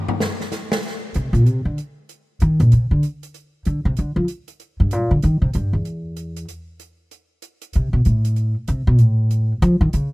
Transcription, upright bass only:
1.15 1.32 C3 medium
1.33 1.46 A#2 medium
1.46 1.65 C3 medium
1.65 1.77 D3 medium
2.42 2.59 D#3 medium
2.60 2.71 A#2 medium
2.73 2.90 C3 medium
2.91 3.03 D3 medium
3.67 3.85 D3 medium
3.85 3.97 C3 medium
3.99 4.15 D3 medium
4.16 4.23 F3 medium
4.80 4.94 G2 medium
4.93 5.10 A#2 medium
5.11 5.22 D3 medium
5.24 5.41 D#3 medium
5.42 5.53 C3 medium
5.55 5.73 G2 medium
5.73 6.44 E2 medium
7.75 7.92 C3 medium
7.93 8.05 B2 medium
8.06 8.53 A2 medium
8.68 8.87 C3 medium
8.87 9.00 B2 medium
9.00 9.51 A2 medium
9.62 9.80 F3 loud
9.81 9.93 D#3 medium
9.94 10.14 C#3 medium

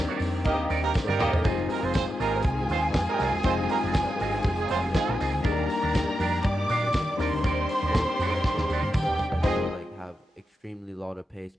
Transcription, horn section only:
0.45 0.54 A#3 medium
0.45 0.54 D#4 medium
0.45 0.54 G4 medium
0.45 0.54 A#4 medium
0.83 0.91 A#3 medium
0.83 0.91 D#4 loud
0.83 0.91 G4 loud
0.83 0.91 A#4 loud
1.08 1.43 A#3 loud
1.08 1.43 D#4 loud
1.08 1.44 G4 loud
1.08 1.43 A#4 loud
1.70 1.81 A#3 medium
1.70 1.81 D#4 medium
1.70 1.81 G4 medium
1.70 1.81 A#4 loud
1.84 1.93 C4 medium
1.84 1.93 F4 medium
1.84 1.93 G#4 medium
1.84 1.93 C5 medium
1.95 2.03 C4 loud
1.95 2.03 F4 medium
1.95 2.03 G#4 medium
1.95 2.03 C5 loud
2.20 2.40 A#3 loud
2.20 2.40 D#4 loud
2.20 2.40 G4 loud
2.20 2.40 A#4 loud
2.71 2.79 C4 medium
2.71 2.79 F4 medium
2.71 2.79 G#4 medium
2.71 2.79 C5 medium
3.08 3.28 A#3 loud
3.08 3.28 D#4 loud
3.08 3.28 G4 loud
3.08 3.28 A#4 loud
3.45 3.53 C4 loud
3.45 3.53 F4 loud
3.45 3.53 G#4 loud
3.45 3.53 C5 loud
3.70 3.78 A#3 medium
3.70 3.78 D#4 medium
3.70 3.78 G4 medium
3.70 3.78 A#4 loud
4.58 4.67 G#3 medium
4.58 4.67 D#4 medium
4.58 4.67 F4 medium
4.58 4.67 G#4 loud
4.70 4.78 C4 medium
4.70 4.78 F4 medium
4.70 4.78 G#4 medium
4.70 4.78 C5 medium
4.95 5.15 G#3 loud
4.95 5.15 D#4 loud
4.95 5.15 F4 loud
4.95 5.15 G#4 loud
9.44 9.62 F3 medium
9.44 9.61 G#3 medium
9.44 9.62 D#4 medium
9.44 9.61 G#4 medium

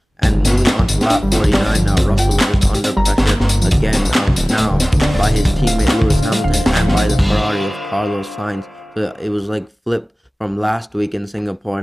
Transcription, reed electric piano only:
0.23 0.32 G3 medium
0.79 0.83 F3 medium
1.10 1.19 D4 medium
1.23 1.32 G3 loud
1.32 1.40 F4 medium
1.44 1.52 G3 medium
1.54 1.62 G3 loud
1.75 1.96 F3 medium
1.97 2.06 C4 loud
2.09 2.18 G3 loud
2.19 2.27 F4 medium
2.53 2.74 G3 medium
2.75 2.79 G4 medium
2.84 2.92 C4 loud
2.96 3.05 G3 loud
3.27 3.61 A#3 medium
3.62 3.71 F3 medium
3.71 3.79 D3 medium
4.27 4.31 C3 medium
4.58 4.66 A3 medium
4.71 4.80 D3 loud
4.80 4.88 C4 medium
4.92 5.01 D3 medium
5.02 5.10 D3 loud
5.24 5.44 C3 medium
5.45 5.53 G3 loud
5.58 5.67 D3 loud
5.67 5.75 C4 medium
6.01 6.22 D3 medium
6.23 6.26 D4 medium
6.32 6.40 G3 loud
6.45 6.53 D3 loud
6.75 7.08 F3 medium
7.10 7.19 C3 medium
7.19 7.39 G3 medium

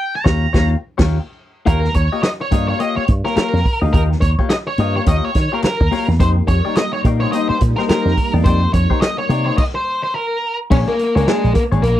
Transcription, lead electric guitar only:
0.00 0.14 G5 medium
0.15 0.68 A#5 medium
1.67 1.94 A#4 medium
1.95 2.22 C#5 medium
2.23 2.28 D#5 loud
2.41 2.67 C#5 medium
2.68 2.80 C#5 medium
2.80 2.96 D#5 loud
2.96 3.04 C#5 medium
3.25 3.36 A#4 medium
3.37 3.79 A#4 medium
3.93 4.01 A#4 medium
4.21 4.29 C#5 medium
4.49 4.54 D#5 medium
4.67 4.95 C#5 medium
4.96 5.01 C#5 medium
5.08 5.25 D#5 medium
5.25 5.53 C#5 medium
5.54 5.59 A#4 medium
5.65 6.06 A#4 medium
6.20 6.28 C5 medium
6.48 6.74 C#5 medium
6.76 6.93 D#5 loud
6.93 7.01 C#5 medium
7.20 7.32 C#5 medium
7.32 7.49 D#5 loud
7.49 7.57 C5 medium
7.76 7.81 A#4 medium
7.89 8.31 A#4 medium
8.44 8.73 C5 medium
8.73 9.01 C#5 medium
9.01 9.18 D#5 loud
9.18 9.45 C#5 medium
9.46 9.57 C#5 medium
9.58 9.63 D#5 medium
9.75 10.02 C5 medium
10.03 10.14 C5 medium
10.14 10.56 A#4 medium
10.71 10.76 C#4 loud
10.88 11.15 A#3 loud
11.16 11.27 A#3 medium
11.27 11.54 G#3 medium
11.54 11.62 A#3 medium
11.82 11.99 A#3 medium

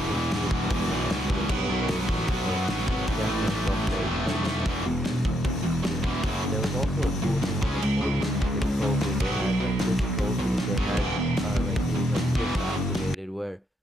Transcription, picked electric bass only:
0.00 0.10 E1 loud
0.12 0.30 E1 medium
0.32 0.50 E1 loud
0.51 0.69 E1 loud
0.71 0.89 E1 loud
0.91 1.09 B1 medium
1.09 1.47 C#2 medium
1.50 1.68 B1 loud
1.69 1.87 B1 loud
1.89 2.07 B1 loud
2.09 2.27 A1 loud
2.28 2.47 B1 loud
2.49 2.67 F#2 medium
2.68 2.87 A1 loud
2.88 3.07 G#1 medium
3.08 3.27 A1 loud
3.28 3.46 A1 medium
3.48 3.66 A1 loud
3.67 3.86 A1 medium
3.88 4.06 A1 loud
4.06 4.25 E1 loud
4.27 4.64 E1 medium
4.66 4.84 E1 medium
4.85 5.04 E1 medium
5.05 5.24 E1 loud
5.25 5.44 E1 medium
5.45 5.64 E1 loud
5.64 5.83 E1 medium
5.84 6.03 E1 medium
6.04 6.23 E1 medium
6.24 6.61 F#1 medium
6.63 6.82 F#1 medium
6.83 7.02 F#1 medium
7.03 7.21 F#1 loud
7.22 7.41 F#1 medium
7.42 7.61 F#1 medium
7.63 7.81 C#2 medium
7.82 8.01 C#2 medium
8.03 8.21 C#2 medium
8.22 8.40 C#2 loud
8.42 8.60 C#2 medium
8.62 8.80 C#2 loud
8.80 8.99 C#2 medium
9.01 9.19 C#2 medium
9.20 9.39 B1 medium
9.40 9.77 B1 medium
9.79 9.98 B1 loud
9.99 10.18 B1 medium
10.19 10.37 B1 medium
10.38 10.57 B1 medium
10.58 10.77 B1 loud
10.78 10.96 B1 medium
10.98 11.16 E1 medium
11.17 11.36 E1 medium
11.37 11.55 E1 medium
11.57 11.75 E1 medium
11.76 11.95 E1 loud
11.96 12.15 E1 medium
12.16 12.34 E1 medium
12.35 12.54 E1 medium
12.55 12.92 F#1 medium
12.94 13.13 F#1 loud

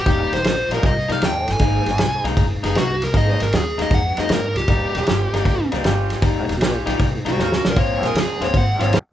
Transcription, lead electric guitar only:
0.00 0.32 G4 medium
0.34 0.70 C5 medium
0.74 0.85 A#4 medium
0.86 1.12 D#5 loud
1.12 1.23 F5 medium
1.25 1.49 G5 medium
1.52 2.25 G#5 medium
2.65 2.77 G#4 loud
2.77 3.02 F#4 medium
3.04 3.15 A#4 medium
3.17 3.41 D#5 medium
3.42 3.56 A#4 medium
3.56 3.80 G#4 medium
3.82 3.93 D#5 medium
3.94 4.18 F#5 loud
4.20 4.31 D#5 medium
4.32 4.57 A#4 medium
4.57 5.69 G4 medium
7.29 7.40 F#4 loud
7.41 7.65 F#4 medium
7.67 7.78 A#4 medium
7.80 8.06 C#5 medium
8.06 8.20 A#4 medium
8.20 8.43 G#4 medium
8.45 8.55 C#5 loud
8.57 8.81 F#5 loud
8.82 8.97 C#5 medium

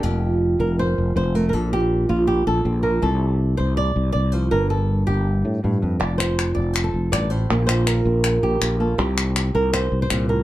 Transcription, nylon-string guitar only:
0.03 1.53 F2 medium
0.03 0.78 G4 medium
0.60 0.79 A#4 medium
0.79 1.15 C5 loud
1.16 1.35 C5 medium
1.35 1.51 A3 medium
1.35 1.48 A#4 medium
1.49 1.72 A4 loud
1.49 1.53 A#4 medium
1.54 3.03 A#2 medium
1.73 2.09 G4 medium
2.09 2.27 F4 medium
2.27 2.46 G4 loud
2.47 2.82 A4 loud
2.65 3.00 C4 soft
2.83 3.00 F3 medium
2.83 3.02 A#4 medium
3.02 4.33 C3 medium
3.02 3.77 A4 loud
3.57 3.77 C5 medium
3.77 4.11 D5 loud
4.12 4.32 D5 loud
4.32 4.50 F3 medium
4.32 4.51 C5 medium
4.51 5.63 G2 medium
4.51 4.70 A#4 medium
4.70 5.06 A4 medium
5.07 5.99 G4 medium
5.64 5.82 A2 medium
5.82 6.00 G2 medium
6.00 7.11 F2 medium
6.00 6.17 D5 loud
6.18 6.54 C5 medium
6.55 6.73 D5 medium
6.73 7.12 C5 loud
6.84 7.50 A4 medium
7.12 7.30 G2 medium
7.12 7.30 D5 loud
7.30 7.50 A2 medium
7.30 7.65 C5 medium
7.50 8.99 A#2 medium
7.50 8.79 A#3 soft
7.50 8.06 C4 soft
7.67 7.87 C5 medium
7.87 8.62 A#4 medium
8.07 8.43 C4 soft
8.43 8.80 G4 loud
8.62 9.54 F4 soft
8.80 8.97 A#3 medium
8.80 8.98 A4 medium
8.98 10.29 C3 medium
8.98 9.92 G4 medium
9.55 9.73 A#4 medium
9.73 10.01 C5 medium
10.02 10.29 C5 medium
10.10 10.29 A#2 medium
10.29 10.43 A2 medium
10.29 10.43 A#4 medium

